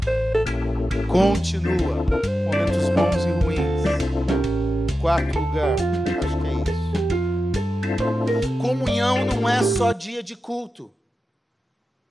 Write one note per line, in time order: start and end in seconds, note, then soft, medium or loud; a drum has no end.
0.02 0.45 A1 medium
0.02 kick soft
0.02 ride medium
0.07 0.31 C5 loud
0.35 0.43 A4 loud
0.46 0.89 A#1 medium
0.46 0.89 A#3 medium
0.46 0.89 C#4 medium
0.46 0.89 E4 medium
0.46 0.89 G4 medium
0.46 0.89 A4 medium
0.46 kick soft
0.46 hi-hat pedal medium
0.46 ride medium
0.91 1.33 A1 medium
0.91 1.16 A#3 medium
0.91 1.17 C#4 medium
0.91 1.17 E4 medium
0.91 1.17 G4 medium
0.91 1.17 A4 medium
0.91 kick soft
0.91 ride medium
1.20 1.33 A3 medium
1.20 1.34 C#4 medium
1.20 1.34 G4 medium
1.20 1.34 A#4 medium
1.35 1.78 E2 loud
1.35 kick soft
1.35 hi-hat pedal medium
1.35 ride medium
1.64 2.20 C4 medium
1.64 2.20 D4 medium
1.64 2.21 E4 medium
1.64 2.21 F4 medium
1.64 2.21 A4 medium
1.79 2.06 D2 medium
1.79 kick soft
1.79 ride medium
2.08 2.15 D2 soft
2.08 2.29 A#4 loud
2.08 kick medium
2.23 2.66 G2 medium
2.23 kick soft
2.23 hi-hat pedal medium
2.23 ride medium
2.28 2.52 C5 medium
2.52 3.09 C4 medium
2.52 3.09 D4 medium
2.52 3.09 E4 medium
2.52 3.09 F4 medium
2.52 3.09 A4 medium
2.52 2.72 D5 loud
2.52 ride medium
2.67 3.10 F#2 loud
2.67 2.97 C5 medium
2.67 kick soft
2.67 ride medium
2.96 3.53 D3 medium
2.96 3.53 C4 medium
2.96 3.53 F4 medium
2.96 3.54 A4 loud
2.96 3.16 D5 loud
2.96 snare medium
3.11 3.54 F2 medium
3.11 3.43 C5 loud
3.11 kick soft
3.11 hi-hat pedal medium
3.11 ride medium
3.41 3.60 A#4 medium
3.41 kick medium
3.41 ride soft
3.56 3.99 D2 medium
3.56 3.82 D3 medium
3.56 3.83 C4 medium
3.56 3.83 F4 medium
3.56 3.83 A4 medium
3.56 3.86 A4 medium
3.56 kick soft
3.56 ride medium
3.84 4.41 C4 medium
3.84 4.41 D4 medium
3.84 4.42 E4 medium
3.84 4.41 F4 medium
3.84 4.42 A4 medium
3.84 3.95 D5 loud
3.84 snare medium
4.00 4.43 C2 medium
4.00 kick soft
4.00 hi-hat pedal medium
4.00 ride medium
4.28 4.86 C#4 medium
4.28 4.86 G4 medium
4.28 4.86 A#4 medium
4.28 snare medium
4.28 ride medium
4.44 4.87 A1 loud
4.44 kick soft
4.44 ride medium
4.88 5.32 C#2 loud
4.88 kick soft
4.88 hi-hat pedal soft
4.88 ride medium
5.17 5.31 C4 medium
5.17 5.31 D4 medium
5.17 5.32 E4 medium
5.17 5.32 F4 medium
5.17 5.32 G4 medium
5.17 ride medium
5.33 5.76 D2 medium
5.33 5.63 A4 medium
5.33 kick soft
5.33 ride medium
5.63 5.77 G4 medium
5.77 6.04 F2 medium
5.77 6.20 F4 medium
5.77 kick soft
5.77 hi-hat pedal medium
5.77 ride medium
5.92 snare soft
6.05 6.14 F2 soft
6.05 6.62 C4 medium
6.05 6.63 D4 medium
6.05 6.63 E4 medium
6.05 6.63 F4 medium
6.05 6.63 A4 medium
6.05 snare soft
6.05 ride medium
6.21 6.65 D2 medium
6.21 6.64 A4 medium
6.21 kick soft
6.21 ride medium
6.66 7.09 E2 medium
6.66 6.95 A4 medium
6.66 kick soft
6.66 hi-hat pedal soft
6.66 ride medium
6.94 7.10 G4 medium
6.94 snare soft
6.94 ride medium
7.10 7.53 F2 medium
7.10 7.52 F4 medium
7.10 kick soft
7.10 ride medium
7.53 7.97 G2 medium
7.53 7.96 A4 medium
7.53 kick soft
7.53 hi-hat pedal soft
7.53 ride medium
7.83 8.40 C4 medium
7.83 8.40 D4 medium
7.83 8.40 E4 medium
7.83 8.40 F4 medium
7.83 8.40 A4 medium
7.83 ride medium
7.98 8.41 A2 medium
7.98 8.28 C5 medium
7.98 kick soft
7.98 ride medium
8.27 8.44 A#4 loud
8.27 ride soft
8.42 8.86 C3 medium
8.42 8.88 A4 medium
8.42 kick soft
8.42 hi-hat pedal medium
8.42 ride medium
8.86 9.30 G2 medium
8.86 9.29 D5 medium
8.86 kick soft
8.86 ride medium
9.15 9.73 D4 medium
9.15 9.73 F4 medium
9.15 9.73 G4 medium
9.15 9.73 A4 medium
9.15 9.73 A#4 medium
9.31 9.74 A2 medium
9.31 kick soft
9.31 hi-hat pedal medium
9.31 ride medium
9.60 9.78 G4 medium
9.60 ride medium
9.75 9.93 G2 medium
9.75 9.93 F4 medium
9.75 kick soft
9.75 ride medium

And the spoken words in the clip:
Continua, momentos bons e ruins. Em quarto lugar, acho que é isso. Comunhão não é só dia de culto.